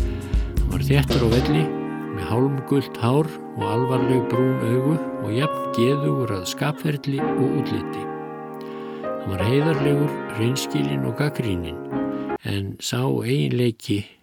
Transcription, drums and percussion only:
0.00 shaker
0.21 shaker
0.33 kick, closed hi-hat, shaker
0.57 kick, closed hi-hat, shaker
0.71 shaker
0.92 shaker
1.07 snare, shaker
1.29 snare, shaker

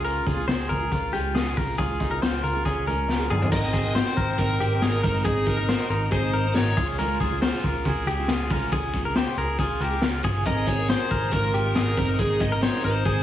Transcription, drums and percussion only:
0.05 closed hi-hat
0.27 kick, closed hi-hat
0.48 snare, closed hi-hat
0.70 kick, closed hi-hat
0.92 kick, closed hi-hat
1.14 closed hi-hat
1.35 snare, closed hi-hat
1.57 kick, open hi-hat
1.79 kick, closed hi-hat
2.00 kick, closed hi-hat
2.23 snare, closed hi-hat
2.44 closed hi-hat
2.65 kick, closed hi-hat
2.88 closed hi-hat
3.09 snare
3.31 mid tom
3.42 floor tom
3.52 kick, crash
3.73 kick, ride
3.96 snare, ride
4.17 kick, ride
4.39 kick, ride
4.61 ride
4.82 snare, ride
5.04 kick, open hi-hat, ride
5.25 kick, hi-hat pedal, ride
5.47 kick, ride
5.69 snare, ride
5.91 ride
6.12 kick, ride
6.35 ride
6.55 snare, ride
6.77 kick, open hi-hat, ride
6.99 hi-hat pedal, ride
7.20 kick, ride
7.42 snare, ride
7.64 kick, ride
7.85 kick, ride
8.08 ride
8.28 snare, ride
8.50 kick, open hi-hat, ride
8.72 kick, hi-hat pedal, ride
8.94 kick, ride
9.15 snare, ride
9.37 ride
9.59 kick, ride
9.81 ride
10.01 snare, ride
10.24 kick, open hi-hat, ride
10.46 kick, hi-hat pedal, ride
10.67 kick, ride
10.89 snare, ride
11.11 kick, ride
11.32 kick, ride
11.54 ride
11.75 snare, ride
11.97 kick, open hi-hat, ride
12.19 kick, hi-hat pedal, ride
12.40 kick, ride
12.62 snare, ride
12.84 ride
13.05 kick, ride

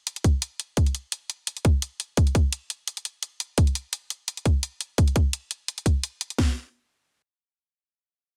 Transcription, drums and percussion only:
0.07 closed hi-hat
0.16 closed hi-hat
0.24 kick, closed hi-hat
0.42 closed hi-hat
0.60 closed hi-hat
0.77 kick, closed hi-hat
0.86 closed hi-hat
0.95 closed hi-hat
1.12 closed hi-hat
1.30 closed hi-hat
1.47 closed hi-hat
1.57 closed hi-hat
1.65 kick, closed hi-hat
1.82 closed hi-hat
2.00 closed hi-hat
2.17 kick, closed hi-hat
2.27 closed hi-hat
2.35 kick, closed hi-hat
2.53 closed hi-hat
2.70 closed hi-hat
2.88 closed hi-hat
2.97 closed hi-hat
3.05 closed hi-hat
3.23 closed hi-hat
3.40 closed hi-hat
3.58 kick, closed hi-hat
3.67 closed hi-hat
3.75 closed hi-hat
3.93 closed hi-hat
4.10 closed hi-hat
4.28 closed hi-hat
4.37 closed hi-hat
4.46 kick, closed hi-hat
4.63 closed hi-hat
4.81 closed hi-hat
4.98 kick, closed hi-hat
5.08 closed hi-hat
5.16 kick, closed hi-hat
5.33 closed hi-hat
5.51 closed hi-hat
5.68 closed hi-hat
5.78 closed hi-hat
5.86 kick, closed hi-hat
6.04 closed hi-hat
6.21 closed hi-hat
6.30 closed hi-hat
6.38 kick, snare, open hi-hat

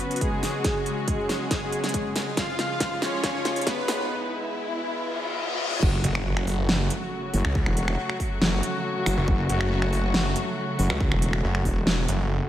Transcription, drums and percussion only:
0.11 closed hi-hat
0.16 closed hi-hat
0.21 kick, closed hi-hat
0.43 snare, open hi-hat
0.64 kick, snare, closed hi-hat
0.86 closed hi-hat
1.08 kick, closed hi-hat
1.29 snare, open hi-hat
1.51 kick, snare, closed hi-hat
1.72 closed hi-hat
1.84 snare, closed hi-hat
1.89 closed hi-hat
1.94 kick, closed hi-hat
2.16 snare, open hi-hat
2.37 kick, snare, closed hi-hat
2.59 snare, closed hi-hat
2.80 kick, snare, closed hi-hat
3.02 snare, open hi-hat
3.24 kick, snare, closed hi-hat
3.45 snare, closed hi-hat
3.56 closed hi-hat
3.61 closed hi-hat
3.67 kick, snare, closed hi-hat
3.88 snare, open hi-hat
5.82 kick, crash
6.04 closed hi-hat
6.15 finger snap
6.37 finger snap
6.47 open hi-hat
6.69 snare
6.90 closed hi-hat
7.34 open hi-hat
7.45 finger snap
7.55 kick
7.66 finger snap
7.77 closed hi-hat
7.88 finger snap
8.10 finger snap
8.20 kick, open hi-hat
8.42 snare
8.63 closed hi-hat
9.06 finger snap, open hi-hat
9.28 kick
9.49 closed hi-hat
9.61 finger snap
9.82 finger snap
9.93 open hi-hat
10.14 snare
10.36 closed hi-hat
10.79 open hi-hat
10.90 finger snap
11.01 kick
11.12 finger snap
11.22 closed hi-hat
11.33 finger snap
11.55 finger snap
11.65 kick, open hi-hat
11.87 snare
12.08 closed hi-hat

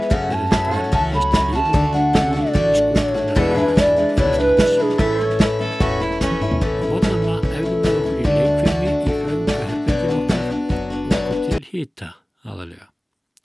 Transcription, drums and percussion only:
0.01 snare
0.11 kick, snare
0.31 snare
0.52 kick, snare, hi-hat pedal
0.73 snare
0.83 snare
0.93 kick, snare
1.13 snare
1.33 kick, snare, hi-hat pedal
1.54 snare
1.64 snare
1.74 kick, snare
1.95 snare
2.15 kick, snare, hi-hat pedal
2.35 snare
2.45 snare
2.55 kick, snare
2.76 snare
2.96 kick, snare, hi-hat pedal
3.16 snare
3.26 snare
3.36 kick, snare
3.57 snare
3.67 snare
3.77 kick, snare, hi-hat pedal
3.98 snare
4.08 snare
4.17 kick, snare
4.38 snare
4.59 kick, snare, hi-hat pedal
4.79 snare
4.89 snare
4.99 kick, snare
5.20 snare
5.30 snare
5.40 kick, snare, hi-hat pedal
5.60 snare
5.70 snare
5.80 kick, snare
6.01 snare
6.11 snare
6.21 kick, snare, hi-hat pedal
6.31 high tom
6.41 mid tom
6.51 floor tom
6.61 kick, snare
6.82 snare
7.02 kick, snare, hi-hat pedal
7.23 snare
7.43 kick, snare
7.64 snare
7.84 kick, snare, hi-hat pedal
8.05 snare
8.25 kick, snare
8.45 snare
8.66 kick, snare, hi-hat pedal
8.86 snare
9.06 kick, snare
9.27 snare
9.47 kick, snare, hi-hat pedal
9.68 snare
9.88 kick, snare
10.09 snare
10.29 kick, snare, hi-hat pedal
10.50 snare
10.70 kick, snare
10.91 snare
11.11 kick, snare, hi-hat pedal
11.31 snare
11.51 kick, snare

